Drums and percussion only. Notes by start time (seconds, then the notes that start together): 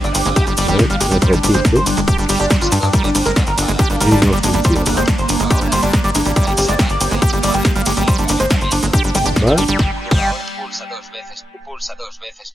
0.04 closed hi-hat, cabasa
0.15 open hi-hat, ride, cabasa
0.25 closed hi-hat, cabasa
0.36 kick, closed hi-hat, ride, cabasa
0.46 closed hi-hat, cabasa
0.57 open hi-hat, ride, cabasa
0.68 closed hi-hat, cabasa
0.79 kick, snare, closed hi-hat, ride, cabasa
0.90 closed hi-hat, cabasa
1.01 open hi-hat, ride, cabasa
1.11 closed hi-hat, cabasa
1.22 kick, closed hi-hat, ride, cabasa
1.33 closed hi-hat, cabasa
1.43 open hi-hat, ride, cabasa
1.54 closed hi-hat, cabasa
1.65 kick, snare, closed hi-hat, ride, cabasa
1.76 closed hi-hat, cabasa
1.86 open hi-hat, ride, cabasa
1.97 closed hi-hat, cabasa
2.08 kick, closed hi-hat, ride, cabasa
2.18 closed hi-hat, cabasa
2.29 open hi-hat, ride, cabasa
2.39 closed hi-hat, cabasa
2.50 kick, snare, closed hi-hat, ride, cabasa
2.61 closed hi-hat, cabasa
2.72 open hi-hat, ride, cabasa
2.83 closed hi-hat, cabasa
2.93 kick, closed hi-hat, ride, cabasa
3.04 closed hi-hat, cabasa
3.15 open hi-hat, ride, cabasa
3.25 closed hi-hat, cabasa
3.36 kick, snare, closed hi-hat, ride, cabasa
3.47 closed hi-hat, cabasa
3.58 open hi-hat, ride, cabasa
3.68 closed hi-hat, cabasa
3.79 kick, closed hi-hat, ride, cabasa
3.90 closed hi-hat, cabasa
4.01 open hi-hat, ride, cabasa
4.11 closed hi-hat, cabasa
4.22 kick, snare, closed hi-hat, ride, cabasa
4.33 closed hi-hat, cabasa
4.43 open hi-hat, ride, cabasa
4.53 closed hi-hat, cabasa
4.64 kick, closed hi-hat, ride, cabasa
4.76 closed hi-hat, cabasa
4.86 open hi-hat, ride, cabasa
4.97 closed hi-hat, cabasa
5.08 kick, snare, closed hi-hat, ride, cabasa
5.18 closed hi-hat, cabasa
5.29 open hi-hat, ride, cabasa
5.40 closed hi-hat, cabasa
5.51 kick, closed hi-hat, ride, cabasa
5.61 closed hi-hat, cabasa
5.72 open hi-hat, ride, cabasa
5.83 closed hi-hat, cabasa
5.93 kick, snare, closed hi-hat, ride, cabasa
6.04 closed hi-hat, cabasa
6.15 open hi-hat, ride, cabasa
6.26 closed hi-hat, cabasa
6.36 kick, closed hi-hat, ride, cabasa
6.47 closed hi-hat, cabasa
6.57 open hi-hat, ride, cabasa
6.68 closed hi-hat, cabasa
6.79 kick, snare, closed hi-hat, ride, cabasa
6.89 closed hi-hat, cabasa
7.01 open hi-hat, ride, cabasa
7.11 closed hi-hat, cabasa
7.22 kick, closed hi-hat, ride, cabasa
7.33 closed hi-hat, cabasa
7.43 open hi-hat, ride, cabasa
7.54 closed hi-hat, cabasa
7.65 kick, snare, closed hi-hat, ride, cabasa
7.76 closed hi-hat, cabasa
7.86 open hi-hat, ride, cabasa
7.97 closed hi-hat, cabasa
8.08 kick, closed hi-hat, ride, cabasa
8.18 closed hi-hat, cabasa
8.28 open hi-hat, ride, cabasa
8.40 closed hi-hat, cabasa
8.50 kick, snare, closed hi-hat, ride, cabasa
8.61 closed hi-hat, cabasa
8.71 open hi-hat, ride, cabasa
8.83 closed hi-hat, cabasa
8.93 kick, closed hi-hat, ride, cabasa
9.03 closed hi-hat, cabasa
9.15 open hi-hat, ride, cabasa
9.26 closed hi-hat, cabasa
9.36 kick, snare, closed hi-hat, ride, cabasa
9.47 closed hi-hat, cabasa
9.58 open hi-hat, ride, cabasa
9.68 closed hi-hat, cabasa
9.79 kick, snare
10.11 kick, crash